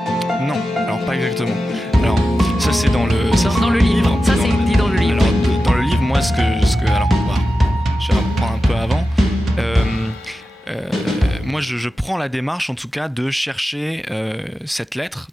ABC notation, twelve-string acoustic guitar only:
X:1
M:4/4
L:1/8
Q:1/4=126
K:Ebdor
V:1 name="Twelve-string acoustic guitar"
[F,,C,F,=A,CF] [F,A,CF] [F,,C,F,A,CF] [F,A,CF] [F,A,CF] [F,A,CF] [F,,C,F,A,CF] [F,A,CF] | [F,B,DA] [B,DA] [F,B,DA] [B,DA] [F,B,DA] [B,DA] [F,B,DA] [B,DA] | [F,B,DA] [B,DA] [F,B,DA] [B,DA] [F,B,DA] [B,DA] [F,B,DA] [B,DA] | z8 |
z8 | z8 | z8 |]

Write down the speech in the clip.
Non, alors pas exactement. Alors ça c'est dans le ça, dans, dans, dans, le livre. livre. Ça c'est dit dans le livre. Alors oui. dans le livre, moi ce que ce que alors voilà, je vais reprendre un peu avant. Euh, euh, moi, je, je, prends la démarche, en tout cas, de chercher euh, cette lettre